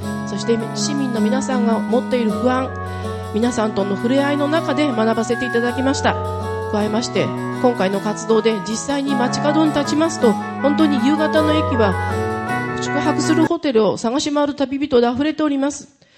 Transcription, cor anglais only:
0.03 E4
0.79 E4
1.15 D#4
1.55 D#4
1.93 D#4
2.30 F#4
2.70 F#4
3.05 F#4
3.43 F#4
3.81 F#4
4.17 F#4
4.57 F#4
4.93 F#4
5.68 A4
6.43 A4
6.80 F#4
7.17 D#4
7.56 D#4
7.94 E4
8.33 D#4
8.71 C#4
8.89 B3
9.09 G#4
9.28 F#4
9.46 G#4
9.64 F#4
9.84 E4
10.04 F#4
10.22 G#4
10.41 F#4
10.60 G#4
10.80 F#4
10.98 G#4
11.17 A4
11.35 B4
11.74 A4
11.91 G#4
12.10 F#4
12.49 F#4
12.67 F#4
12.86 F#4
13.04 F#4
13.23 F#4
13.42 A4

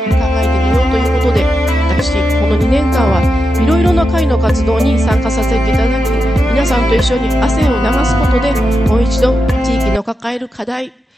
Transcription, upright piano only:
Already playing: C4 A4 C5 E5
0.10 C4
0.42 F4
0.72 C4
1.04 A4
1.35 C4
1.66 C5
1.98 C4
2.29 D5
2.61 C4
2.92 F4
3.23 C4
3.54 A4
3.85 C4
4.17 C5
4.48 C4
4.79 D5
5.10 C4
5.41 G4
5.73 C4
6.05 A4
6.36 C4
6.67 C5
6.98 C4
7.30 E5
7.60 C4
7.92 F4
8.23 C4
8.54 A4
8.85 C4
9.17 C5
9.48 C4
9.80 E5

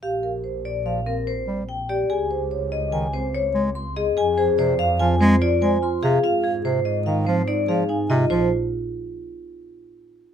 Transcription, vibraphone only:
0.03 F5
0.65 D5
0.86 F5
1.06 A#4
1.27 C5
1.69 G5
1.90 D5
2.10 G#5
2.72 D#5
2.92 G#5
3.13 C5
3.35 C#5
3.75 C6
3.96 D#5
4.18 G#5
4.38 G#4
4.59 C5
4.79 F5
5.00 G#5
5.21 C5
5.42 D5
5.62 G#5
5.83 C6
6.03 F5
6.24 F5
6.44 G#4
6.65 C5
6.85 D#5
7.06 F5
7.27 C5
7.48 D5
7.69 F5
7.89 G#5
8.10 D#5
8.30 C5

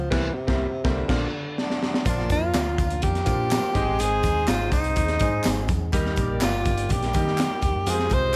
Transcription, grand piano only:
0.10 G3 A#3 C4 E4
0.47 G3 A#3 C4 E4
0.84 G3 A#3 C4 E4
1.08 F3 A#3 D4 F4
2.05 F3 A#3 D4 F4
3.25 F3 A#3 D4 F4
3.74 G#3 C4 D#4 G4
3.81 G#4
5.21 G#3 C4 D#4 G#4
5.92 G3 A#3 D#4 G4
7.13 G3 A#3 D#4 G4
7.87 G#3 C4 F4 F#4
7.93 G4

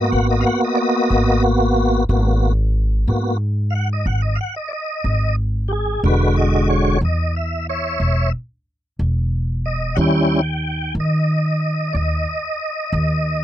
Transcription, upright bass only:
0.13 G#1
1.10 G#1
2.09 G#1
3.08 G#2
4.06 G#1
5.04 G#1
6.04 E1
7.01 E2
8.00 E1
8.99 E1
9.97 D#2
10.95 D#3
11.94 D#2
12.92 D#2

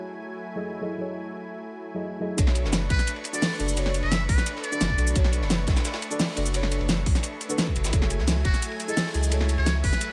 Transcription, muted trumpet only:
2.90 B4
3.34 D5
4.03 E5
4.29 B4
4.63 D5
8.45 F#4
8.89 A4
9.58 C#5
9.84 B4

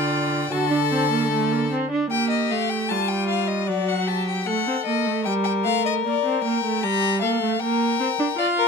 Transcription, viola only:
Already playing: F4
0.50 F#4
0.70 D4
0.91 C4
1.11 A#3
1.31 A3
1.52 A#3
1.71 C4
1.91 D4
2.11 A#3
2.51 A3
2.91 G3
3.69 F#3
4.48 A3
4.67 C4
4.87 A#3
5.07 A3
5.26 G3
5.65 A3
6.05 A#3
6.24 C4
6.44 A#3
6.64 A3
6.84 G3
7.22 A#3
7.42 A3
7.61 A#3
8.00 C4
8.19 D4
8.37 F4

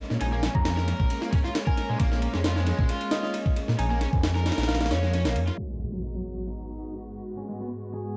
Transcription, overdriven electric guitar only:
0.21 D#4
0.33 A#3
0.43 C#4
0.77 A#4
1.22 A#3
1.33 C#4
1.44 F4
1.67 A#4
1.89 G#3
2.00 A#3
2.34 G#3
2.45 F4
2.56 G#3
2.90 F4
3.79 D#4
3.90 A#3
4.01 C#4
4.35 A#4
4.80 A#3
4.91 C#4
5.03 G#3
5.14 C#4
5.25 A#3
5.48 F4
5.58 G#3
5.92 F#3
6.03 D#4
6.15 F#3
6.47 D#4
7.37 C#4
7.49 G#3
7.60 B3
7.94 G#4

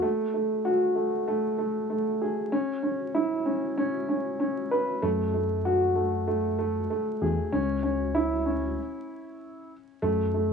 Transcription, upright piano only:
0.02 A3
0.34 A3
0.65 F#4
0.95 A3
1.28 A3
1.58 A3
1.90 A3
2.22 G#4
2.52 C#4
2.83 C#4
3.14 E4
3.45 C#4
3.77 C#4
4.09 C#4
4.39 C#4
4.71 B4
5.02 A3
5.34 A3
5.65 F#4
5.95 A3
6.27 A3
6.59 A3
6.90 A3
7.22 G#4
7.52 C#4
7.83 C#4
8.15 E4
8.46 C#4
10.02 A3
10.34 A3

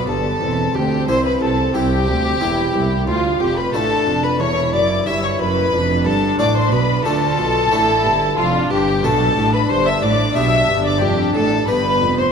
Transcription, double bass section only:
0.08 G1
0.41 E1
0.75 D2
1.08 C2
1.42 C2
1.76 C2
2.09 D2
2.42 E1
2.75 C2
3.08 D2
3.42 F1
3.75 A1
4.08 F1
4.41 E1
4.75 F#1
5.07 G1
5.40 F#1
5.74 F1
6.06 G1
6.40 A1
6.72 B1
7.06 D2
7.39 B1
7.72 A1
8.06 G1
8.39 F1
8.72 G1
9.04 B1
9.37 A1
9.70 G1
10.04 A1
10.37 B1
10.70 G1
11.03 F1
11.36 A1
11.69 G1
12.02 F1

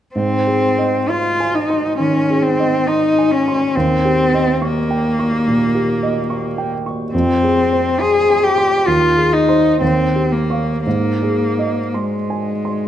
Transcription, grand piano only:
0.15 G#2
0.47 G#4
0.79 D#5
1.10 C6
1.40 G#5
1.70 C6
1.99 D#3
2.30 G#4
2.59 D#5
2.88 C6
3.18 G#5
3.48 C6
3.77 D#2
4.05 G4
4.34 D#5
4.62 C#6
4.91 G5
5.19 C#6
5.47 A#2
5.75 G4
6.03 D#5
6.30 C#6
6.58 G5
6.86 C#6
7.14 F2
7.43 G#4
7.73 C5
8.01 C6
8.30 G#5
8.58 C6
8.88 D#2
9.17 G#4
9.49 C5 C6
9.81 D#2
10.16 G4
10.50 F5 C#6
10.86 G#2
11.22 G#4
11.59 D#5
11.94 C6
12.30 G#5
12.65 C6

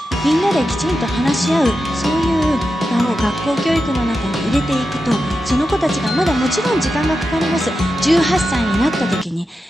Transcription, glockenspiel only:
Already playing: D6
0.13 B5
0.71 D#6
1.46 D#6
1.65 C#6
2.04 B5
2.43 C#6
3.00 E6
3.21 C#6
3.77 E6
4.55 E6
4.72 D6
5.12 C#6
5.50 D6
6.07 F#6
6.27 E6
6.84 G#6
7.61 E6
7.80 C#6
8.37 F#6
9.13 E6

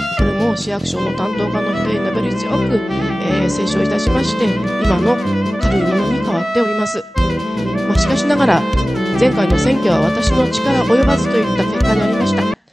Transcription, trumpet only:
0.00 F5
0.18 D5
0.97 C5
1.07 B4
1.14 C5
1.34 B4
1.47 C5
1.54 D5
1.73 E5
1.85 C5
1.94 D5
2.14 C5
2.26 B4
2.34 C5
2.52 C5
2.63 B4
2.69 A4
2.89 G4
3.00 A4
3.10 G4
3.30 A4
3.40 B4
3.51 C5
3.69 D5
4.07 C5
4.17 B4
4.25 C5
4.45 B4
4.56 C5
4.63 D5
4.82 E5
4.92 C5
5.02 D5
5.23 C5
5.33 B4
5.42 C5
5.52 D5
5.61 E5
5.71 F#5
5.81 E5
5.91 D5
5.99 C5
6.11 B4
6.21 C5
6.31 D5
6.37 E5
7.16 C5
7.30 B4
7.37 C5
7.57 B4
7.65 C5
7.74 D5
7.95 E5
8.07 C5
8.13 D5
8.35 C5
8.47 B4
8.57 C5
8.76 C5
8.83 B4 C5
8.95 A4
9.15 G4
9.25 A4
9.33 G4
9.52 A4
9.65 B4
9.74 C5
9.93 D5
10.30 C5
10.41 B4
10.51 C5
10.70 B4
10.81 C5
10.88 D5
11.08 E5
11.18 C5
11.25 D5
11.44 C5
11.56 B4
11.63 C5
11.74 D5
11.83 E5
11.95 F#5
12.01 E5
12.13 D5
12.21 C5
12.34 B4
12.42 C5

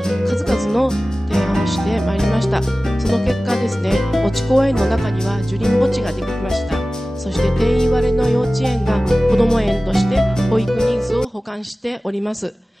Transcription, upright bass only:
Already playing: F#2
0.47 D2
1.33 G1
1.54 D2
2.19 C2
3.05 G2
3.26 G2
3.90 A1
4.77 D2
4.98 A1
5.63 G1
6.49 D2
6.71 D2
7.36 F1
8.22 C2
8.43 C2
9.08 E1
9.93 B1
10.15 B1
10.79 B1

